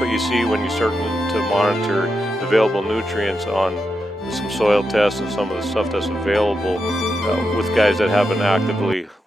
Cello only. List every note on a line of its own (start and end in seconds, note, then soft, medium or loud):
0.00 0.26 E2 soft
0.24 1.52 F2 medium
1.52 1.97 A2 medium
1.95 2.39 A#2 soft
2.40 2.85 C3 soft
2.86 3.99 F2 soft
4.21 5.47 C2 soft
5.50 6.76 E2 soft
6.79 8.02 F2 medium
8.05 8.93 A2 medium